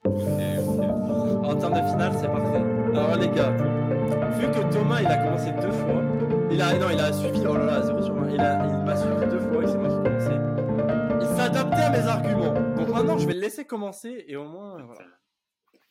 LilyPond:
<<
  \new Staff \with { instrumentName = "Felt piano" } { \time 4/4 \key g \minor \tempo 4 = 144 c''8 d''8. c''8 d''16 ees''8 d''4. | f''8 ees''8. d''8 d''16 c''8. bes'16 d''8 d''8 | c''8 d''8. c''8 d''16 ees''8 d''4. | f''8 ees''8. d''8 d''16 c''8. bes'16 a'4 |
c''8 d''8. c''8 d''16 ees''8 d''4. | f''8 ees''8. d''8 d''16 c''8. bes'16 d''8 d''8 | c''8 d''8. c''8 d''16 ees''8 d''4. | f''8 ees''8. d''8 d''16 c''8. bes'16 a'4 | }
  \new Staff \with { instrumentName = "Grand piano" } { \clef bass \time 4/4 \key g \minor g,8 d4 a8 bes8 a8 g8 d8 | g,8 d4 a8 bes8 a8 g8 d8 | bes,8 d4 a8 bes8 a8 f8 d8 | bes,8 d4 a8 bes8 a8 f8 d8 |
g,8 d4 a8 bes8 a8 g8 d8 | g,8 d4 a8 bes8 a8 g8 d8 | bes,8 d4 a8 bes8 a8 f8 d8 | bes,8 d4 a8 bes8 a8 f8 d8 | }
  \new Staff \with { instrumentName = "String section" } { \clef bass \time 4/4 \key g \minor << { <bes, a'>1~ | <bes, a'>1~ | <bes, a'>1~ | <bes, a'>1 |
r1 | r1 | r1 | r1 | } \\ { g1~ | g1 | d1~ | d1 |
r1 | r1 | r1 | r1 | } >> }
>>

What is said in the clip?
Ok, ok, putain. En termes de finale, c'est parfait. Alors les gars, vu que Thomas, il a commencé deux fois, il a, non, il a suivi, oh là là, 0 sur 20, il a, il m'a suivi deux fois et c'est moi qui commençais. Il s'adaptait à mes arguments. Donc maintenant, je vais le laisser commencer et au moins, voilà.